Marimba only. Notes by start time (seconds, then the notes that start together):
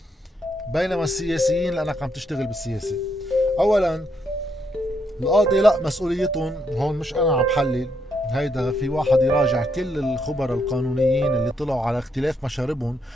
0.42 E5
0.90 G4
1.38 C5
2.34 E5
2.83 G4
3.31 C5
4.26 D5
4.75 A4
5.22 B4
6.19 D5
6.68 A4
7.15 B4
8.11 E5
8.58 G4
9.06 C5
10.03 E5
10.51 G4
10.98 C5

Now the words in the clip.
بينما السياسيين لأنك عم تشتغل بالسياسة. اولا القاضي لا مسؤوليتهم هون مش أنا عم بحلل هيدا في واحد يراجع كل الخبراء القانونيين اللي طلعوا على اختلاف مشاربهم